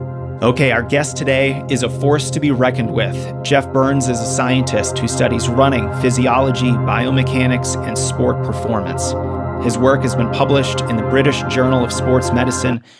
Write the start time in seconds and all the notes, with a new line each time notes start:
Already playing: F2 C3 G#3 F4 G4 C5 F5
8.96 A#2
12.25 F4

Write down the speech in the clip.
Okay, our guest today is a force to be reckoned with. Geoff Burns is a scientist who studies running, physiology, biomechanics, and sport performance. His work has been published in the British Journal of Sports Medicine,